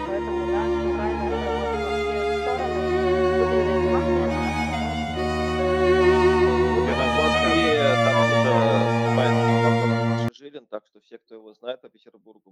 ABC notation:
X:1
M:3/4
L:1/8
Q:1/4=70
K:D#m
V:1 name="Violin"
a2 g f e e | f2 a2 g f- | [K:Ebm] ^f2 ^a a _a f | f b a g f2 |]
V:2 name="Violin"
A =d A d e e | d c3 f e | [K:Ebm] ^d _d ^d c ^A ^f | f B =d e f d |]
V:3 name="Viola"
E3 A G2 | F3 E D z | [K:Ebm] ^F4 ^d2 | =d2 B4 |]
V:4 name="Cello" clef=bass
=D,,6 | D,,6 | [K:Ebm] ^D,,6 | B,,6 |]